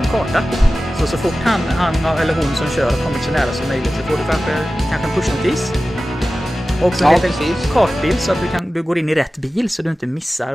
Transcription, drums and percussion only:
0.04 kick, closed hi-hat
0.28 closed hi-hat
0.52 snare, closed hi-hat
0.75 closed hi-hat
0.98 kick, closed hi-hat
1.23 closed hi-hat
1.46 snare, closed hi-hat
1.70 kick, closed hi-hat
1.94 kick, closed hi-hat
2.17 closed hi-hat
2.41 kick, snare, closed hi-hat
2.66 closed hi-hat
2.90 kick, closed hi-hat
3.13 closed hi-hat
3.37 kick, snare, closed hi-hat
3.62 snare, closed hi-hat
3.85 kick, closed hi-hat
4.09 closed hi-hat
4.32 kick, snare, closed hi-hat
4.56 closed hi-hat
4.79 kick, closed hi-hat
5.03 closed hi-hat
5.27 kick, snare, closed hi-hat
5.51 closed hi-hat
5.74 kick, closed hi-hat
5.98 closed hi-hat
6.21 kick, snare, closed hi-hat
6.46 closed hi-hat
6.68 kick, closed hi-hat
6.92 closed hi-hat
7.16 kick, snare, closed hi-hat
7.41 snare, closed hi-hat
7.63 kick, closed hi-hat
7.87 closed hi-hat
8.11 kick, snare, closed hi-hat
8.35 closed hi-hat

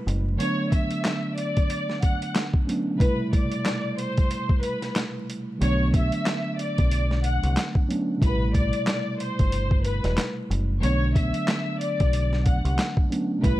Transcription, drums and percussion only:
0.08 closed hi-hat
0.40 closed hi-hat
0.72 kick, closed hi-hat
0.91 closed hi-hat
1.05 snare, clap, closed hi-hat
1.38 closed hi-hat
1.57 kick, closed hi-hat
1.70 closed hi-hat
1.89 snare
2.02 kick, closed hi-hat
2.22 closed hi-hat
2.35 snare, clap, closed hi-hat
2.54 kick
2.69 closed hi-hat
3.00 kick, closed hi-hat
3.33 kick, closed hi-hat
3.52 closed hi-hat
3.66 snare, clap, closed hi-hat
3.98 closed hi-hat
4.17 kick, closed hi-hat
4.31 closed hi-hat
4.49 kick
4.63 closed hi-hat
4.82 snare, closed hi-hat
4.96 snare, clap, closed hi-hat
5.30 closed hi-hat
5.62 closed hi-hat
5.94 kick, closed hi-hat
6.12 closed hi-hat
6.26 snare, clap, closed hi-hat
6.59 closed hi-hat
6.78 kick, closed hi-hat
6.91 closed hi-hat
7.11 snare
7.24 closed hi-hat
7.43 closed hi-hat
7.57 snare, clap, closed hi-hat
7.75 kick
7.90 closed hi-hat
8.22 kick, closed hi-hat
8.54 kick, closed hi-hat
8.73 closed hi-hat
8.87 snare, clap, closed hi-hat
9.20 closed hi-hat
9.39 kick, closed hi-hat
9.52 closed hi-hat
9.71 kick
9.85 closed hi-hat
10.04 snare, closed hi-hat
10.18 snare, clap, closed hi-hat
10.51 closed hi-hat
10.83 closed hi-hat
11.15 kick, closed hi-hat
11.34 closed hi-hat
11.48 snare, clap, closed hi-hat
11.81 closed hi-hat
12.00 kick, closed hi-hat
12.13 closed hi-hat
12.33 snare
12.46 kick, closed hi-hat
12.65 closed hi-hat
12.79 snare, clap, closed hi-hat
12.97 kick
13.12 closed hi-hat
13.44 kick, closed hi-hat

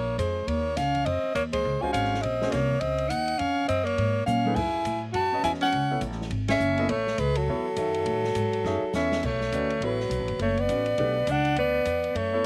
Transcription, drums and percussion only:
0.19 hi-hat pedal, ride
0.48 ride
0.77 snare, hi-hat pedal, ride
0.95 kick, ride
1.06 ride
1.35 hi-hat pedal, ride
1.53 kick, ride
1.83 kick
1.94 hi-hat pedal, ride
2.05 snare
2.14 snare
2.23 ride
2.42 snare
2.52 snare, hi-hat pedal, ride
2.70 kick
2.81 ride
2.98 ride
3.10 hi-hat pedal, ride
3.28 ride
3.39 ride
3.69 hi-hat pedal, ride
3.87 ride
3.98 ride
4.27 hi-hat pedal, mid tom
4.45 mid tom
4.56 kick, crash
4.85 hi-hat pedal, ride
5.14 ride
5.44 hi-hat pedal, ride
5.54 snare
5.61 snare, ride
5.72 ride
6.01 hi-hat pedal, ride
6.12 snare
6.21 snare
6.31 ride
6.48 snare, ride
6.60 hi-hat pedal
6.78 ride
6.89 ride
7.07 snare
7.18 hi-hat pedal, ride
7.35 ride
7.76 hi-hat pedal, ride
7.94 ride
8.06 ride
8.24 snare
8.35 hi-hat pedal, ride
8.53 ride
8.65 snare
8.93 snare, hi-hat pedal
9.12 snare
9.23 kick, crash
9.41 snare
9.52 hi-hat pedal, ride
9.70 ride
9.82 ride
10.00 snare
10.11 hi-hat pedal, ride
10.28 ride
10.39 ride
10.57 ride
10.69 hi-hat pedal, ride
10.86 ride
10.98 ride
11.27 hi-hat pedal, ride
11.45 ride
11.56 ride
11.85 hi-hat pedal, ride
12.04 ride
12.16 ride

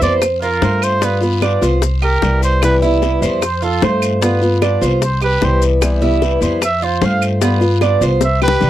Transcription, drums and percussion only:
0.02 short guiro, maracas
0.22 high bongo, long guiro, claves, maracas
0.42 maracas
0.62 high bongo, low bongo, short guiro, maracas
0.82 short guiro, claves, maracas
1.02 high bongo, long guiro, maracas
1.22 high bongo, maracas
1.42 high bongo, short guiro, claves, maracas
1.62 high bongo, short guiro, maracas
1.82 high bongo, long guiro, maracas
2.02 claves, maracas
2.22 high bongo, low bongo, short guiro, maracas
2.42 high bongo, short guiro, maracas
2.62 high bongo, long guiro, claves, maracas
2.83 maracas
3.02 high bongo, short guiro, maracas
3.22 short guiro, maracas
3.42 high bongo, long guiro, claves, maracas
3.62 maracas
3.82 high bongo, low bongo, short guiro, maracas
4.02 short guiro, claves, maracas
4.22 high bongo, long guiro, maracas
4.42 high bongo, maracas
4.62 high bongo, short guiro, claves, maracas
4.82 high bongo, short guiro, maracas
5.02 high bongo, long guiro, maracas
5.22 claves, maracas
5.42 high bongo, low bongo, short guiro, maracas
5.62 high bongo, short guiro, maracas
5.82 high bongo, long guiro, claves, maracas
6.02 maracas
6.22 high bongo, short guiro, maracas
6.42 short guiro, maracas
6.61 high bongo, long guiro, claves, maracas
6.83 maracas
7.02 high bongo, low bongo, short guiro, maracas
7.21 short guiro, claves, maracas
7.42 high bongo, long guiro, maracas
7.61 high bongo, maracas
7.81 high bongo, short guiro, claves, maracas
8.01 high bongo, short guiro, maracas
8.21 high bongo, long guiro, maracas
8.42 claves, maracas
8.48 low bongo
8.61 low bongo, short guiro, maracas

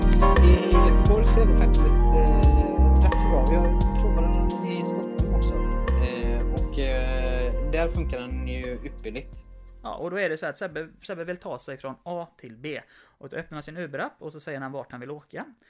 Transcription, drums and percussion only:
0.02 cabasa
0.36 cross-stick, cabasa
0.71 cabasa
1.05 kick, cabasa
1.74 cabasa
2.43 kick, cabasa
3.12 cross-stick, cabasa
3.46 cabasa
3.81 kick, cabasa
4.50 cabasa
5.19 kick, cabasa
5.88 cross-stick, cabasa
6.23 cabasa
6.57 kick, cabasa
7.26 cabasa
7.95 kick, cabasa
8.64 cross-stick, cabasa
8.98 cabasa
9.33 kick, cabasa
9.68 cabasa
10.02 cabasa
10.37 cabasa
10.71 kick, cabasa
11.40 cross-stick, cabasa
11.74 cabasa

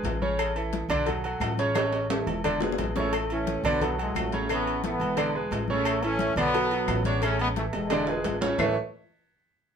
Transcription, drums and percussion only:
0.05 cowbell, high conga, low timbale, low agogo
0.22 high conga
0.39 cowbell, low agogo, claves
0.56 high conga, low agogo
0.73 cowbell, high conga, low timbale
0.90 high conga, low conga, low agogo, claves
1.06 cowbell, high conga, low conga, low agogo
1.24 high conga, low agogo
1.41 cowbell, high conga, low timbale, low agogo, claves
1.58 cowbell, high conga
1.75 cowbell, high conga, high timbale, low agogo, claves
1.93 high timbale, low agogo
2.10 cowbell, high conga, high timbale
2.27 low timbale, low agogo
2.44 cowbell, low conga, low agogo, claves
2.60 high bongo, low timbale
2.72 high bongo
2.78 cowbell, low conga, low agogo
2.84 low bongo
2.96 low bongo, low conga, low timbale
3.13 cowbell, high conga, low agogo, claves
3.30 high conga, low agogo
3.47 cowbell, high conga, low timbale
3.64 high conga, low conga, low agogo, claves
3.81 cowbell, high conga, low conga, low agogo
3.98 high conga, low agogo
4.15 cowbell, high conga, low timbale, low agogo, claves
4.32 cowbell, high conga
4.49 cowbell, high conga, low agogo, claves
4.67 high conga, low agogo
4.84 cowbell, high conga, low timbale
5.01 high conga, low agogo
5.17 cowbell, high conga, low agogo, claves
5.35 high conga
5.51 cowbell, high conga, low timbale, low agogo
5.68 high conga
5.85 cowbell, low agogo, claves
6.03 high conga, low agogo
6.19 cowbell, high conga, low timbale
6.36 high conga, low conga, low agogo, claves
6.54 cowbell, low agogo
6.71 high conga, low agogo
6.88 cowbell, high conga, low timbale, low agogo, claves
7.04 cowbell, high conga
7.22 cowbell, low agogo, claves
7.39 high conga, low agogo
7.56 cowbell, high conga, low timbale
7.73 high timbale, low agogo
7.90 cowbell, high conga, high timbale, low agogo, claves
8.07 high conga, low timbale
8.24 cowbell, high conga, low timbale, low agogo
8.42 high conga, low timbale
8.58 low bongo, low conga, low timbale, claves

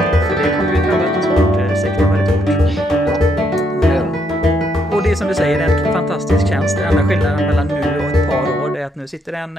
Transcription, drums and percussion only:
0.13 djembe slap, djembe bass
0.44 djembe slap
0.60 djembe tone
0.74 djembe slap, djembe bass
0.90 djembe slap
1.36 djembe slap, djembe bass
1.53 djembe tone
1.83 djembe slap
1.98 djembe bass
2.28 djembe slap, djembe tone
2.59 djembe slap, djembe bass
2.76 djembe slap
2.90 djembe slap
3.07 djembe slap, djembe tone
3.21 djembe bass
3.37 djembe slap
3.82 djembe slap, djembe bass
3.99 djembe tone
4.29 djembe slap
4.43 djembe bass
4.75 djembe slap, djembe tone
5.05 djembe slap, djembe bass
5.22 djembe slap
5.37 djembe slap
5.53 djembe slap, djembe tone
5.67 djembe bass
5.83 djembe slap
6.30 djembe slap, djembe bass
6.46 djembe tone
6.76 djembe slap
6.90 djembe bass
7.21 djembe slap, djembe tone
7.52 djembe slap, djembe bass
7.68 djembe slap
7.82 djembe slap
7.99 djembe slap, djembe tone
8.14 djembe bass
8.31 djembe slap

